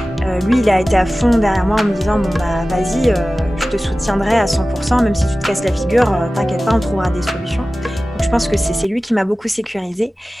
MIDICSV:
0, 0, Header, 1, 8, 480
1, 0, Start_track
1, 0, Key_signature, 1, "minor"
1, 0, Tempo, 458015
1, 908, Time_signature, 4, 2, 24, 8
1, 9270, End_track
2, 0, Start_track
2, 0, Title_t, "Soft synth lead"
2, 0, Program_c, 0, 80
2, 910, Note_on_c, 0, 76, 107
2, 1360, Note_off_c, 0, 76, 0
2, 2829, Note_on_c, 0, 74, 111
2, 3280, Note_off_c, 0, 74, 0
2, 4507, Note_on_c, 0, 76, 81
2, 4735, Note_off_c, 0, 76, 0
2, 4746, Note_on_c, 0, 74, 114
2, 5198, Note_off_c, 0, 74, 0
2, 6667, Note_on_c, 0, 72, 110
2, 7119, Note_off_c, 0, 72, 0
2, 8589, Note_on_c, 0, 76, 109
2, 9040, Note_off_c, 0, 76, 0
2, 9270, End_track
3, 0, Start_track
3, 0, Title_t, "Felt piano"
3, 0, Program_c, 1, 0
3, 0, Note_on_c, 1, 64, 62
3, 0, Note_on_c, 1, 76, 83
3, 863, Note_off_c, 1, 76, 0
3, 867, Note_off_c, 1, 64, 0
3, 907, Note_on_c, 1, 76, 109
3, 916, Note_on_c, 1, 64, 77
3, 1097, Note_off_c, 1, 76, 0
3, 1102, Note_off_c, 1, 64, 0
3, 1144, Note_on_c, 1, 74, 83
3, 1152, Note_on_c, 1, 62, 66
3, 1335, Note_off_c, 1, 74, 0
3, 1340, Note_off_c, 1, 62, 0
3, 1388, Note_on_c, 1, 76, 89
3, 1397, Note_on_c, 1, 64, 76
3, 1952, Note_off_c, 1, 76, 0
3, 1957, Note_off_c, 1, 64, 0
3, 1983, Note_on_c, 1, 74, 84
3, 1991, Note_on_c, 1, 62, 65
3, 2175, Note_off_c, 1, 74, 0
3, 2180, Note_off_c, 1, 62, 0
3, 2228, Note_on_c, 1, 72, 81
3, 2237, Note_on_c, 1, 60, 62
3, 2323, Note_off_c, 1, 72, 0
3, 2328, Note_off_c, 1, 60, 0
3, 2355, Note_on_c, 1, 74, 81
3, 2363, Note_on_c, 1, 62, 63
3, 2542, Note_off_c, 1, 74, 0
3, 2547, Note_off_c, 1, 62, 0
3, 2585, Note_on_c, 1, 76, 98
3, 2594, Note_on_c, 1, 64, 68
3, 2776, Note_off_c, 1, 76, 0
3, 2781, Note_off_c, 1, 64, 0
3, 2829, Note_on_c, 1, 78, 109
3, 2838, Note_on_c, 1, 66, 88
3, 3019, Note_off_c, 1, 78, 0
3, 3024, Note_off_c, 1, 66, 0
3, 3063, Note_on_c, 1, 76, 83
3, 3071, Note_on_c, 1, 64, 66
3, 3255, Note_off_c, 1, 76, 0
3, 3260, Note_off_c, 1, 64, 0
3, 3310, Note_on_c, 1, 74, 91
3, 3318, Note_on_c, 1, 62, 71
3, 3760, Note_off_c, 1, 74, 0
3, 3764, Note_off_c, 1, 62, 0
3, 3788, Note_on_c, 1, 72, 95
3, 3796, Note_on_c, 1, 60, 71
3, 4466, Note_off_c, 1, 72, 0
3, 4470, Note_off_c, 1, 60, 0
3, 4506, Note_on_c, 1, 71, 88
3, 4514, Note_on_c, 1, 59, 70
3, 4697, Note_off_c, 1, 71, 0
3, 4702, Note_off_c, 1, 59, 0
3, 4748, Note_on_c, 1, 76, 90
3, 4757, Note_on_c, 1, 64, 81
3, 4938, Note_off_c, 1, 76, 0
3, 4943, Note_off_c, 1, 64, 0
3, 4990, Note_on_c, 1, 74, 80
3, 4999, Note_on_c, 1, 62, 68
3, 5179, Note_off_c, 1, 74, 0
3, 5184, Note_off_c, 1, 62, 0
3, 5229, Note_on_c, 1, 76, 99
3, 5238, Note_on_c, 1, 64, 69
3, 5792, Note_off_c, 1, 76, 0
3, 5797, Note_off_c, 1, 64, 0
3, 5831, Note_on_c, 1, 74, 81
3, 5839, Note_on_c, 1, 62, 60
3, 6020, Note_off_c, 1, 74, 0
3, 6025, Note_off_c, 1, 62, 0
3, 6068, Note_on_c, 1, 72, 84
3, 6077, Note_on_c, 1, 60, 62
3, 6163, Note_off_c, 1, 72, 0
3, 6168, Note_off_c, 1, 60, 0
3, 6185, Note_on_c, 1, 74, 83
3, 6193, Note_on_c, 1, 62, 68
3, 6376, Note_off_c, 1, 74, 0
3, 6381, Note_off_c, 1, 62, 0
3, 6427, Note_on_c, 1, 76, 84
3, 6435, Note_on_c, 1, 64, 66
3, 6617, Note_off_c, 1, 76, 0
3, 6622, Note_off_c, 1, 64, 0
3, 6669, Note_on_c, 1, 78, 96
3, 6677, Note_on_c, 1, 66, 77
3, 6858, Note_off_c, 1, 78, 0
3, 6863, Note_off_c, 1, 66, 0
3, 6903, Note_on_c, 1, 76, 81
3, 6911, Note_on_c, 1, 64, 63
3, 7095, Note_off_c, 1, 76, 0
3, 7100, Note_off_c, 1, 64, 0
3, 7154, Note_on_c, 1, 74, 90
3, 7162, Note_on_c, 1, 62, 67
3, 7602, Note_off_c, 1, 74, 0
3, 7606, Note_off_c, 1, 62, 0
3, 7622, Note_on_c, 1, 76, 83
3, 7630, Note_on_c, 1, 64, 62
3, 8543, Note_off_c, 1, 76, 0
3, 8547, Note_off_c, 1, 64, 0
3, 8587, Note_on_c, 1, 76, 111
3, 8596, Note_on_c, 1, 64, 81
3, 8777, Note_off_c, 1, 76, 0
3, 8783, Note_off_c, 1, 64, 0
3, 8824, Note_on_c, 1, 74, 83
3, 8832, Note_on_c, 1, 62, 67
3, 9015, Note_off_c, 1, 74, 0
3, 9021, Note_off_c, 1, 62, 0
3, 9069, Note_on_c, 1, 76, 90
3, 9077, Note_on_c, 1, 64, 77
3, 9270, Note_off_c, 1, 64, 0
3, 9270, Note_off_c, 1, 76, 0
3, 9270, End_track
4, 0, Start_track
4, 0, Title_t, "Analog synth pad"
4, 0, Program_c, 2, 89
4, 0, Note_on_c, 2, 52, 79
4, 0, Note_on_c, 2, 60, 74
4, 0, Note_on_c, 2, 67, 87
4, 869, Note_off_c, 2, 60, 0
4, 869, Note_off_c, 2, 67, 0
4, 908, Note_on_c, 2, 62, 75
4, 908, Note_on_c, 2, 67, 92
4, 2809, Note_off_c, 2, 62, 0
4, 2827, Note_on_c, 2, 64, 74
4, 4728, Note_off_c, 2, 64, 0
4, 4748, Note_on_c, 2, 60, 72
4, 6626, Note_off_c, 2, 67, 0
4, 6668, Note_on_c, 2, 66, 88
4, 8546, Note_off_c, 2, 52, 0
4, 8549, Note_off_c, 2, 60, 0
4, 8568, Note_off_c, 2, 66, 0
4, 8588, Note_on_c, 2, 62, 73
4, 8588, Note_on_c, 2, 67, 90
4, 8589, Note_on_c, 2, 52, 77
4, 9270, Note_off_c, 2, 52, 0
4, 9270, Note_off_c, 2, 62, 0
4, 9270, Note_off_c, 2, 67, 0
4, 9270, End_track
5, 0, Start_track
5, 0, Title_t, "Clean electric guitar"
5, 0, Program_c, 3, 27
5, 0, Note_on_c, 3, 48, 97
5, 0, Note_on_c, 3, 52, 92
5, 0, Note_on_c, 3, 55, 84
5, 177, Note_off_c, 3, 52, 0
5, 189, Note_on_c, 3, 52, 81
5, 416, Note_off_c, 3, 55, 0
5, 429, Note_on_c, 3, 55, 79
5, 656, Note_off_c, 3, 52, 0
5, 669, Note_on_c, 3, 52, 82
5, 902, Note_on_c, 3, 40, 94
5, 907, Note_off_c, 3, 48, 0
5, 908, Note_off_c, 3, 52, 0
5, 908, Note_off_c, 3, 55, 0
5, 1148, Note_on_c, 3, 50, 78
5, 1632, Note_on_c, 3, 52, 86
5, 1853, Note_off_c, 3, 40, 0
5, 1865, Note_on_c, 3, 40, 86
5, 2094, Note_off_c, 3, 50, 0
5, 2107, Note_on_c, 3, 50, 89
5, 2333, Note_off_c, 3, 52, 0
5, 2346, Note_on_c, 3, 52, 88
5, 2576, Note_off_c, 3, 50, 0
5, 2589, Note_on_c, 3, 50, 89
5, 2815, Note_off_c, 3, 40, 0
5, 2827, Note_on_c, 3, 40, 96
5, 3053, Note_off_c, 3, 50, 0
5, 3065, Note_on_c, 3, 50, 89
5, 3534, Note_off_c, 3, 52, 0
5, 3546, Note_on_c, 3, 52, 85
5, 3777, Note_off_c, 3, 40, 0
5, 3790, Note_on_c, 3, 40, 89
5, 4017, Note_off_c, 3, 50, 0
5, 4030, Note_on_c, 3, 50, 80
5, 4256, Note_off_c, 3, 52, 0
5, 4269, Note_on_c, 3, 52, 87
5, 4494, Note_off_c, 3, 50, 0
5, 4507, Note_on_c, 3, 50, 86
5, 4740, Note_off_c, 3, 52, 0
5, 4744, Note_on_c, 3, 48, 95
5, 4747, Note_off_c, 3, 50, 0
5, 4749, Note_off_c, 3, 40, 0
5, 4990, Note_on_c, 3, 52, 88
5, 5462, Note_on_c, 3, 55, 80
5, 5690, Note_off_c, 3, 48, 0
5, 5703, Note_on_c, 3, 48, 91
5, 5933, Note_off_c, 3, 52, 0
5, 5945, Note_on_c, 3, 52, 86
5, 6173, Note_off_c, 3, 55, 0
5, 6185, Note_on_c, 3, 55, 88
5, 6414, Note_off_c, 3, 52, 0
5, 6426, Note_on_c, 3, 52, 84
5, 6656, Note_off_c, 3, 48, 0
5, 6669, Note_on_c, 3, 48, 94
5, 6901, Note_off_c, 3, 52, 0
5, 6913, Note_on_c, 3, 52, 91
5, 7378, Note_off_c, 3, 55, 0
5, 7391, Note_on_c, 3, 55, 84
5, 7614, Note_off_c, 3, 48, 0
5, 7626, Note_on_c, 3, 48, 94
5, 7857, Note_off_c, 3, 52, 0
5, 7870, Note_on_c, 3, 52, 82
5, 8097, Note_off_c, 3, 55, 0
5, 8110, Note_on_c, 3, 55, 78
5, 8338, Note_off_c, 3, 52, 0
5, 8350, Note_on_c, 3, 52, 81
5, 8583, Note_on_c, 3, 40, 94
5, 8587, Note_off_c, 3, 48, 0
5, 8589, Note_off_c, 3, 52, 0
5, 8589, Note_off_c, 3, 55, 0
5, 8829, Note_on_c, 3, 50, 82
5, 9270, Note_off_c, 3, 40, 0
5, 9270, Note_off_c, 3, 50, 0
5, 9270, End_track
6, 0, Start_track
6, 0, Title_t, "808-style bass"
6, 0, Program_c, 4, 38
6, 67, Note_on_c, 4, 48, 100
6, 181, Note_off_c, 4, 48, 0
6, 188, Note_on_c, 4, 36, 112
6, 879, Note_off_c, 4, 36, 0
6, 908, Note_on_c, 4, 28, 112
6, 1253, Note_off_c, 4, 28, 0
6, 1268, Note_on_c, 4, 28, 103
6, 1613, Note_off_c, 4, 28, 0
6, 1627, Note_on_c, 4, 28, 102
6, 1858, Note_off_c, 4, 28, 0
6, 2108, Note_on_c, 4, 28, 113
6, 2348, Note_on_c, 4, 31, 103
6, 2363, Note_off_c, 4, 28, 0
6, 2462, Note_off_c, 4, 31, 0
6, 2468, Note_on_c, 4, 26, 106
6, 3159, Note_off_c, 4, 26, 0
6, 3188, Note_on_c, 4, 31, 105
6, 3533, Note_off_c, 4, 31, 0
6, 3547, Note_on_c, 4, 28, 104
6, 4008, Note_off_c, 4, 28, 0
6, 4029, Note_on_c, 4, 28, 106
6, 4507, Note_on_c, 4, 40, 98
6, 4523, Note_off_c, 4, 28, 0
6, 4627, Note_on_c, 4, 28, 102
6, 4643, Note_off_c, 4, 40, 0
6, 4741, Note_off_c, 4, 28, 0
6, 4747, Note_on_c, 4, 36, 108
6, 5093, Note_off_c, 4, 36, 0
6, 5108, Note_on_c, 4, 36, 105
6, 5453, Note_off_c, 4, 36, 0
6, 5467, Note_on_c, 4, 48, 103
6, 5928, Note_off_c, 4, 48, 0
6, 5948, Note_on_c, 4, 36, 104
6, 6294, Note_off_c, 4, 36, 0
6, 6308, Note_on_c, 4, 48, 106
6, 6999, Note_off_c, 4, 48, 0
6, 7028, Note_on_c, 4, 36, 102
6, 7373, Note_off_c, 4, 36, 0
6, 7387, Note_on_c, 4, 36, 106
6, 7748, Note_on_c, 4, 48, 101
6, 7764, Note_off_c, 4, 36, 0
6, 7862, Note_off_c, 4, 48, 0
6, 7869, Note_on_c, 4, 36, 104
6, 8559, Note_off_c, 4, 36, 0
6, 8588, Note_on_c, 4, 28, 110
6, 8933, Note_off_c, 4, 28, 0
6, 8948, Note_on_c, 4, 28, 101
6, 9270, Note_off_c, 4, 28, 0
6, 9270, End_track
7, 0, Start_track
7, 0, Title_t, "Downlifter"
7, 0, Program_c, 5, 103
7, 0, Note_on_c, 5, 60, 88
7, 907, Note_off_c, 5, 60, 0
7, 9270, End_track
8, 0, Start_track
8, 0, Title_t, "Drums"
8, 188, Note_on_c, 9, 36, 97
8, 293, Note_off_c, 9, 36, 0
8, 428, Note_on_c, 9, 42, 66
8, 533, Note_off_c, 9, 42, 0
8, 547, Note_on_c, 9, 37, 102
8, 652, Note_off_c, 9, 37, 0
8, 669, Note_on_c, 9, 42, 78
8, 774, Note_off_c, 9, 42, 0
8, 907, Note_on_c, 9, 36, 120
8, 907, Note_on_c, 9, 42, 80
8, 1012, Note_off_c, 9, 36, 0
8, 1012, Note_off_c, 9, 42, 0
8, 1147, Note_on_c, 9, 42, 64
8, 1252, Note_off_c, 9, 42, 0
8, 1268, Note_on_c, 9, 36, 103
8, 1373, Note_off_c, 9, 36, 0
8, 1387, Note_on_c, 9, 42, 79
8, 1492, Note_off_c, 9, 42, 0
8, 1627, Note_on_c, 9, 36, 93
8, 1732, Note_off_c, 9, 36, 0
8, 1865, Note_on_c, 9, 42, 87
8, 1867, Note_on_c, 9, 39, 109
8, 1970, Note_off_c, 9, 42, 0
8, 1972, Note_off_c, 9, 39, 0
8, 2107, Note_on_c, 9, 42, 83
8, 2108, Note_on_c, 9, 36, 99
8, 2212, Note_off_c, 9, 42, 0
8, 2213, Note_off_c, 9, 36, 0
8, 2347, Note_on_c, 9, 42, 41
8, 2427, Note_off_c, 9, 42, 0
8, 2427, Note_on_c, 9, 42, 57
8, 2467, Note_on_c, 9, 37, 100
8, 2468, Note_on_c, 9, 36, 96
8, 2507, Note_off_c, 9, 42, 0
8, 2507, Note_on_c, 9, 42, 71
8, 2572, Note_off_c, 9, 37, 0
8, 2573, Note_off_c, 9, 36, 0
8, 2612, Note_off_c, 9, 42, 0
8, 2827, Note_on_c, 9, 42, 83
8, 2932, Note_off_c, 9, 42, 0
8, 3068, Note_on_c, 9, 42, 56
8, 3172, Note_off_c, 9, 42, 0
8, 3187, Note_on_c, 9, 42, 58
8, 3188, Note_on_c, 9, 36, 101
8, 3292, Note_off_c, 9, 42, 0
8, 3293, Note_off_c, 9, 36, 0
8, 3307, Note_on_c, 9, 42, 79
8, 3412, Note_off_c, 9, 42, 0
8, 3547, Note_on_c, 9, 36, 94
8, 3652, Note_off_c, 9, 36, 0
8, 3786, Note_on_c, 9, 42, 83
8, 3787, Note_on_c, 9, 39, 109
8, 3891, Note_off_c, 9, 42, 0
8, 3892, Note_off_c, 9, 39, 0
8, 4028, Note_on_c, 9, 36, 94
8, 4133, Note_off_c, 9, 36, 0
8, 4269, Note_on_c, 9, 42, 67
8, 4374, Note_off_c, 9, 42, 0
8, 4509, Note_on_c, 9, 42, 77
8, 4614, Note_off_c, 9, 42, 0
8, 4747, Note_on_c, 9, 36, 118
8, 4747, Note_on_c, 9, 42, 84
8, 4852, Note_off_c, 9, 36, 0
8, 4852, Note_off_c, 9, 42, 0
8, 4988, Note_on_c, 9, 42, 62
8, 5092, Note_off_c, 9, 42, 0
8, 5108, Note_on_c, 9, 36, 103
8, 5213, Note_off_c, 9, 36, 0
8, 5227, Note_on_c, 9, 42, 81
8, 5332, Note_off_c, 9, 42, 0
8, 5467, Note_on_c, 9, 36, 92
8, 5572, Note_off_c, 9, 36, 0
8, 5705, Note_on_c, 9, 42, 86
8, 5707, Note_on_c, 9, 39, 113
8, 5810, Note_off_c, 9, 42, 0
8, 5812, Note_off_c, 9, 39, 0
8, 5947, Note_on_c, 9, 42, 80
8, 5948, Note_on_c, 9, 36, 97
8, 6051, Note_off_c, 9, 42, 0
8, 6053, Note_off_c, 9, 36, 0
8, 6187, Note_on_c, 9, 42, 43
8, 6267, Note_off_c, 9, 42, 0
8, 6267, Note_on_c, 9, 42, 54
8, 6307, Note_on_c, 9, 37, 105
8, 6308, Note_on_c, 9, 36, 96
8, 6347, Note_off_c, 9, 42, 0
8, 6347, Note_on_c, 9, 42, 74
8, 6412, Note_off_c, 9, 37, 0
8, 6413, Note_off_c, 9, 36, 0
8, 6452, Note_off_c, 9, 42, 0
8, 6667, Note_on_c, 9, 42, 80
8, 6772, Note_off_c, 9, 42, 0
8, 6908, Note_on_c, 9, 46, 70
8, 7012, Note_off_c, 9, 46, 0
8, 7028, Note_on_c, 9, 36, 107
8, 7133, Note_off_c, 9, 36, 0
8, 7147, Note_on_c, 9, 42, 80
8, 7252, Note_off_c, 9, 42, 0
8, 7387, Note_on_c, 9, 36, 91
8, 7492, Note_off_c, 9, 36, 0
8, 7626, Note_on_c, 9, 42, 84
8, 7627, Note_on_c, 9, 39, 109
8, 7731, Note_off_c, 9, 42, 0
8, 7732, Note_off_c, 9, 39, 0
8, 7869, Note_on_c, 9, 36, 101
8, 7974, Note_off_c, 9, 36, 0
8, 8109, Note_on_c, 9, 42, 67
8, 8214, Note_off_c, 9, 42, 0
8, 8228, Note_on_c, 9, 37, 103
8, 8333, Note_off_c, 9, 37, 0
8, 8350, Note_on_c, 9, 42, 77
8, 8454, Note_off_c, 9, 42, 0
8, 8588, Note_on_c, 9, 36, 121
8, 8588, Note_on_c, 9, 42, 85
8, 8693, Note_off_c, 9, 36, 0
8, 8693, Note_off_c, 9, 42, 0
8, 8828, Note_on_c, 9, 42, 63
8, 8932, Note_off_c, 9, 42, 0
8, 8948, Note_on_c, 9, 36, 104
8, 9053, Note_off_c, 9, 36, 0
8, 9067, Note_on_c, 9, 42, 75
8, 9172, Note_off_c, 9, 42, 0
8, 9270, End_track
0, 0, End_of_file